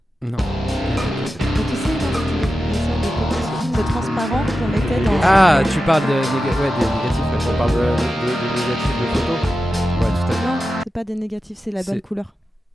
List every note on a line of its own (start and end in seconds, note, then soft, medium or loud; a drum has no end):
0.38 0.76 C1 medium
0.38 0.65 C2 medium
0.38 0.67 G2 medium
0.38 0.68 C3 medium
0.38 kick loud
0.38 closed hi-hat medium
0.66 0.96 C2 medium
0.66 0.97 G2 medium
0.66 0.98 C3 medium
0.66 closed hi-hat medium
0.82 1.07 C1 medium
0.97 1.25 C2 medium
0.97 1.13 G2 medium
0.97 1.10 C3 loud
0.97 cross-stick medium
0.97 closed hi-hat medium
1.11 1.26 G2 medium
1.11 1.26 C3 medium
1.26 muted distorted electric guitar stroke soft
1.26 closed hi-hat medium
1.40 1.66 C1 medium
1.40 1.72 G2 medium
1.40 1.69 C3 medium
1.40 kick medium
1.40 closed hi-hat medium
1.55 kick medium
1.55 closed hi-hat medium
1.70 1.85 G2 medium
1.70 1.86 C3 medium
1.85 2.12 C2 medium
1.85 2.01 G2 medium
1.85 1.98 C3 medium
1.85 kick medium
1.85 closed hi-hat medium
1.99 2.37 E1 medium
1.99 2.14 G2 soft
1.99 2.14 C3 medium
1.99 closed hi-hat medium
2.13 2.41 C2 medium
2.13 2.42 G2 medium
2.13 2.42 C3 medium
2.13 cross-stick loud
2.13 closed hi-hat medium
2.43 3.04 D#1 medium
2.43 2.70 D#2 medium
2.43 2.60 A#2 medium
2.43 2.56 D#3 loud
2.43 kick medium
2.43 closed hi-hat medium
2.57 2.72 A#2 soft
2.57 2.73 D#3 medium
2.71 3.00 D#2 medium
2.71 3.01 A#2 medium
2.71 3.02 D#3 medium
2.71 closed hi-hat medium
3.01 3.28 D#2 medium
3.01 3.30 A#2 medium
3.01 3.31 D#3 medium
3.01 closed hi-hat medium
3.16 3.41 D#1 medium
3.29 3.59 D#2 medium
3.29 3.45 A#2 medium
3.29 3.42 D#3 loud
3.29 snare medium
3.29 closed hi-hat medium
3.44 3.60 A#2 medium
3.44 3.60 D#3 medium
3.60 muted distorted electric guitar stroke soft
3.60 closed hi-hat medium
3.73 3.99 D#1 medium
3.73 4.04 A#2 medium
3.73 4.02 D#3 medium
3.73 kick medium
3.73 closed hi-hat medium
3.90 kick medium
3.90 closed hi-hat medium
4.03 4.17 A#2 medium
4.03 4.19 D#3 medium
4.17 4.44 D#2 medium
4.17 4.33 A#2 medium
4.17 4.31 D#3 medium
4.17 closed hi-hat soft
4.32 4.70 G1 medium
4.32 4.46 A#2 medium
4.32 4.47 D#3 medium
4.46 4.74 D#2 medium
4.46 4.75 A#2 medium
4.46 4.75 D#3 medium
4.46 snare loud
4.46 closed hi-hat medium
4.74 5.01 C1 medium
4.74 5.03 C2 loud
4.74 4.91 G2 medium
4.74 4.88 C3 loud
4.74 kick medium
4.74 closed hi-hat soft
4.89 5.05 G2 soft
4.89 5.03 C3 medium
5.04 5.34 C1 medium
5.04 6.51 C2 medium
5.04 7.08 E4 medium
5.04 9.39 G4 medium
5.04 7.08 C5 medium
5.04 7.08 D5 medium
5.04 kick loud
5.04 crash medium
5.34 5.47 G1 medium
5.34 kick medium
5.34 closed hi-hat medium
5.50 5.75 C2 medium
5.64 6.49 G3 medium
5.64 snare loud
5.64 closed hi-hat medium
5.93 7.10 C3 medium
5.93 closed hi-hat medium
6.22 6.78 D4 medium
6.22 closed hi-hat medium
6.50 7.09 G3 medium
6.50 kick medium
6.50 closed hi-hat medium
6.80 6.94 C1 medium
6.80 7.09 D4 medium
6.80 snare loud
6.80 closed hi-hat medium
7.08 7.68 D#1 medium
7.08 7.36 D#2 medium
7.08 9.40 D#4 medium
7.08 9.40 A#4 medium
7.08 9.40 D#5 medium
7.08 kick medium
7.08 closed hi-hat medium
7.38 8.84 D#2 medium
7.38 closed hi-hat medium
7.68 7.80 A#1 medium
7.68 kick medium
7.68 closed hi-hat medium
7.83 8.08 D#2 medium
7.97 8.82 A#3 medium
7.97 snare loud
7.97 closed hi-hat medium
8.26 9.43 G3 medium
8.26 closed hi-hat medium
8.55 9.12 D#4 medium
8.55 closed hi-hat medium
8.83 9.43 A#3 medium
8.83 kick medium
8.83 closed hi-hat medium
9.13 9.25 D#1 medium
9.13 9.43 D#4 medium
9.13 snare loud
9.13 closed hi-hat medium
9.42 10.01 F1 medium
9.42 9.71 F2 medium
9.42 10.83 F4 medium
9.42 10.83 A4 medium
9.42 10.83 C5 medium
9.42 10.83 E5 medium
9.42 kick loud
9.42 closed hi-hat medium
9.73 10.83 F2 medium
9.73 closed hi-hat medium
10.01 10.13 C2 medium
10.01 kick medium
10.01 closed hi-hat medium
10.14 10.39 F2 medium
10.30 10.83 C4 medium
10.30 snare medium
10.30 closed hi-hat medium
10.59 10.83 A3 medium
10.59 closed hi-hat medium